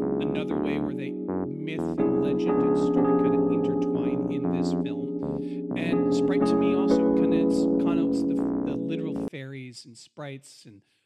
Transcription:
Already playing: tine electric piano F#3 B3 D4 E4 F#4 G#4
0.02 analog synth bass C#2
0.51 analog synth bass D2
1.28 analog synth bass F#2
1.78 analog synth bass E2
1.98 analog synth bass C2, tine electric piano F#3 B3 D4 E4 G#4
2.47 analog synth bass C#2, tine electric piano F3 B3 C#4 D4 G#4
2.96 tine electric piano F3 B3 C#4 D4 G4
3.05 tine electric piano G#4
3.25 analog synth bass A1
3.95 analog synth bass B1
4.44 analog synth bass F2
5.22 analog synth bass D2
5.71 analog synth bass B1
5.91 analog synth bass F1, tine electric piano F3 B3 C#4 D4 G#4
6.40 analog synth bass F#1, tine electric piano F#3 A3 C#4 E4 G#4
6.89 tine electric piano F#3 A3 C#4 E4 B4
7.18 analog synth bass E1
7.88 analog synth bass F#1
8.38 analog synth bass B1
9.15 analog synth bass A1

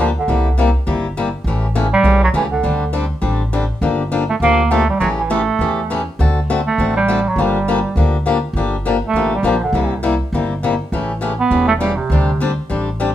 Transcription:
Already playing: upright bass D2
0.00 bass clarinet F3
0.19 bass clarinet D3
0.28 upright bass C2, steel-string acoustic guitar C3 G3 A#3 E4 G4
0.58 steel-string acoustic guitar C3 G3 A#3 E4 G4
0.87 upright bass G1, steel-string acoustic guitar C3 G3 A#3 E4 G4
1.17 steel-string acoustic guitar C3 G3 A#3 E4 G4
1.44 upright bass A1, steel-string acoustic guitar C#3 E3 A3 C#4 G4
1.75 steel-string acoustic guitar C#3 E3 A3 C#4 G4
1.93 bass clarinet G3
2.04 upright bass B1, steel-string acoustic guitar C#3 E3 A3 C#4 G4
2.24 bass clarinet F#3
2.34 upright bass C#2, steel-string acoustic guitar C#3 E3 A3 C#4 G4, bass clarinet E3
2.52 bass clarinet D3
2.63 upright bass D2, steel-string acoustic guitar D3 G3 C4 D4 G4
2.93 steel-string acoustic guitar D3 G3 C4 D4 G4
3.22 upright bass A1, steel-string acoustic guitar D3 G3 C4 D4 G4
3.53 steel-string acoustic guitar D3 G3 C4 D4 G4
3.81 upright bass G1, steel-string acoustic guitar D3 F3 A#3 D4 G4
4.12 steel-string acoustic guitar D3 F3 A#3 D4 G4
4.30 bass clarinet A3
4.40 upright bass D2, steel-string acoustic guitar D3 F3 A#3 D4 G4, bass clarinet A#3
4.71 steel-string acoustic guitar D3 F3 A#3 D4 G4, bass clarinet A3
4.89 bass clarinet G3
5.00 upright bass A1, steel-string acoustic guitar C#3 E3 A3 C#4 G4, bass clarinet F#3
5.19 bass clarinet E3
5.30 steel-string acoustic guitar C#3 E3 A3 C#4 G4, bass clarinet A3
5.59 upright bass E2, steel-string acoustic guitar C#3 E3 A3 C#4 G4
5.90 steel-string acoustic guitar C#3 E3 A3 C#4 G4
6.19 upright bass D2, steel-string acoustic guitar D3 A3 C4 F#4 A4
6.50 steel-string acoustic guitar D3 A3 C4 F#4 A4
6.67 bass clarinet A3
6.78 upright bass A1, steel-string acoustic guitar D3 A3 C4 F#4 A4
6.96 bass clarinet G3
7.08 steel-string acoustic guitar D3 A3 C4 F#4 A4
7.28 bass clarinet F#3
7.36 upright bass G1, steel-string acoustic guitar D3 F3 A#3 D4 G4
7.41 bass clarinet G3
7.68 steel-string acoustic guitar D3 F3 A#3 D4 G4
7.96 upright bass D2, steel-string acoustic guitar D3 F3 A#3 D4 G4
8.26 steel-string acoustic guitar D3 F3 A#3 D4 G4
8.53 upright bass G1, steel-string acoustic guitar D3 F3 G4
8.57 steel-string acoustic guitar A#3 D4
8.85 steel-string acoustic guitar D3 F3 A#3 D4 G4
9.07 bass clarinet A3
9.13 upright bass A1, steel-string acoustic guitar D3 F3 A#3 D4 G4
9.35 bass clarinet G3
9.43 upright bass A#1, steel-string acoustic guitar D3 F3 A#3 D4 G4, bass clarinet F3
9.64 bass clarinet D3
9.73 upright bass C2, steel-string acoustic guitar C3 G3 A#3 E4 G4
10.03 steel-string acoustic guitar C3 G3 A#3 E4 G4
10.32 upright bass G1, steel-string acoustic guitar C3 G3 A#3 E4 G4
10.63 steel-string acoustic guitar C3 G3 A#3 E4 G4
10.92 upright bass A1, steel-string acoustic guitar C#3 E3 A3 C#4 G4
11.21 steel-string acoustic guitar C#3 E3 A3 C#4 G4
11.40 bass clarinet B3
11.51 upright bass E1, steel-string acoustic guitar C#3 E3 A3 C#4 G4
11.68 bass clarinet A3
11.79 steel-string acoustic guitar C#3 E3 A3 C#4 G4, bass clarinet G3
11.96 bass clarinet C3
12.10 upright bass D2, steel-string acoustic guitar D3 G3 C4 D4 G4
12.40 steel-string acoustic guitar D3 G3 C4 D4 G4
12.70 upright bass A1, steel-string acoustic guitar D3 G3 C4 D4 G4
13.00 steel-string acoustic guitar D3 G3 C4 D4 G4

